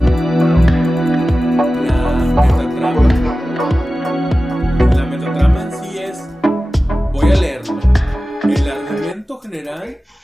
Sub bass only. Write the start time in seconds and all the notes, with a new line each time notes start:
0.56 B1
1.89 E1
2.19 E1
2.37 B1
2.98 B1
3.10 E1
4.62 E1
4.80 B1
5.40 B1
6.74 E1
7.04 E1
7.22 B1
7.83 B1
7.95 E1